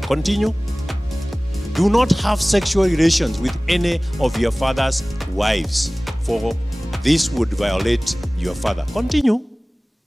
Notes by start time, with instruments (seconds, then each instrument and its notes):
Already playing: fm bass C#2, supersaw synth D#3 G#3 C#4 F4 C#5
0.03 kick, clap, closed hi-hat
0.25 fm bass C#2, open hi-hat
0.36 closed hi-hat
0.46 kick, closed hi-hat
0.68 fm bass C#2, open hi-hat
0.79 closed hi-hat
0.89 fm bass C#2, kick, clap, closed hi-hat
1.11 fm bass C#2, open hi-hat
1.22 closed hi-hat
1.33 kick, closed hi-hat
1.54 fm bass C#2, open hi-hat
1.65 fm bass C#2, closed hi-hat
1.76 kick, clap, closed hi-hat
1.97 fm bass C#2, open hi-hat
2.08 closed hi-hat
2.19 supersaw synth C#4 G#4, kick, closed hi-hat
2.30 open hi-hat
2.41 fm bass G#1, open hi-hat
2.51 closed hi-hat
2.62 fm bass G#1, kick, clap, closed hi-hat
2.84 fm bass G#1, open hi-hat
2.95 closed hi-hat
3.05 kick, closed hi-hat
3.27 fm bass G#1, open hi-hat
3.38 fm bass G#1, closed hi-hat
3.48 kick, clap, closed hi-hat
3.70 fm bass G#1, open hi-hat
3.81 closed hi-hat
3.92 kick, closed hi-hat
4.02 open hi-hat
4.13 fm bass G#1, open hi-hat
4.24 closed hi-hat
4.35 fm bass G#1, kick, clap, closed hi-hat
4.56 fm bass G#1, open hi-hat
4.67 closed hi-hat
4.78 kick, clap, closed hi-hat
5.00 fm bass G#1, open hi-hat
5.10 fm bass G#1, closed hi-hat
5.21 kick, clap, open hi-hat
5.32 closed hi-hat
5.43 fm bass G#1, open hi-hat
5.54 closed hi-hat
5.64 supersaw synth F3 C4 A#4 C5, kick, closed hi-hat, crash
5.75 open hi-hat
5.86 fm bass A#1, open hi-hat
5.97 closed hi-hat
6.07 fm bass A#1, kick, clap, closed hi-hat
6.29 fm bass A#1, open hi-hat
6.40 closed hi-hat
6.51 kick, closed hi-hat
6.72 fm bass A#1, open hi-hat
6.83 fm bass A#1, closed hi-hat
6.94 kick, clap, closed hi-hat
7.15 fm bass A#1, open hi-hat
7.26 closed hi-hat
7.37 kick, closed hi-hat
7.59 fm bass A#1, open hi-hat
7.69 closed hi-hat
7.80 fm bass A#1, kick, clap, closed hi-hat
8.02 fm bass A#1, open hi-hat
8.13 closed hi-hat
8.23 kick, closed hi-hat
8.45 fm bass A#1, open hi-hat
8.56 fm bass A#1, closed hi-hat
8.66 kick, clap, closed hi-hat
8.88 fm bass A#1, open hi-hat
8.99 closed hi-hat
9.10 supersaw synth F#3 A#3 C#4 A#4 C#5, kick, closed hi-hat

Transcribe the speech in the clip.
Continue. Do not have sexual relations with any of your father's wives, for this would violate your father. Continue.